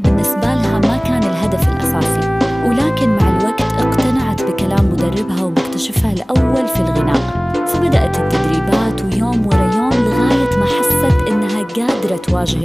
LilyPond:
<<
  \new Staff \with { instrumentName = "Flugelhorn" } { \time 4/4 \key a \minor \tempo 4 = 76 d'4 e'4 g'8 g'4 c''8 | a'8 a'4. r2 | e'4 f'4 g'8 g'4 r8 | a'8 b'2. r8 | }
  \new Staff \with { instrumentName = "Synth keys" } { \time 4/4 \key a \minor <c' e' g' b'>16 r8 <c' e' g' b'>16 r8 <c' e' g' b'>8. <c' e' g' b'>8. <c' e' g' b'>16 r8. | <c' e' g' b'>16 r8 <c' e' g' b'>16 r8 <c' e' g' b'>8. <c' e' g' b'>8. <c' e' g' b'>16 r8. | <d' f' a' b'>16 r8 <d' f' a' b'>16 r8 <d' f' a' b'>8. <d' f' a' b'>8. <d' f' a' b'>16 r8. | <d' f' a' b'>16 r8 <d' f' a' b'>16 r8 <d' f' a' b'>8. <d' f' a' b'>8. <d' f' a' b'>16 r8. | }
  \new Staff \with { instrumentName = "Fretless electric bass" } { \clef bass \time 4/4 \key a \minor a,,16 r16 a,,8. e,,16 r16 e,,8. a,,4 a,,8 | a,,16 r16 a,,8. e,,16 r16 e,,8 c,16 r4 a,,16 r16 | b,,16 r16 b,,8. f,,16 r16 f,,8. b,,4 b,,8 | b,,16 r16 b,,8. f,,16 r16 f,,8 r4 r16 b,,16 b,,16 | }
  \new DrumStaff \with { instrumentName = "Drums" } \drummode { \time 4/4 <hh bd>16 hh16 hh16 hh16 <hh sn>8 hh16 hh16 <hh bd>16 hh16 <hh sn>16 hh16 <hh sn>8 hh16 hh16 | <hh bd>16 hh16 <hh sn>16 hh16 <hh sn>16 hh16 hh16 hh16 <hh bd>16 hh16 hh16 hh16 <hh sn>8 <hh bd>16 hh16 | <hh bd>16 hh16 hh16 hh16 <hh sn>8 hh16 hh16 <hh bd>16 hh16 <hh sn>16 hh16 <hh sn>8 hh16 hh16 | <hh bd>16 hh16 <hh sn>16 hh16 <hh sn>16 hh16 hh16 hh16 <hh bd>16 hh16 hh16 hh16 <hh sn>8 <hh bd>16 hh16 | }
>>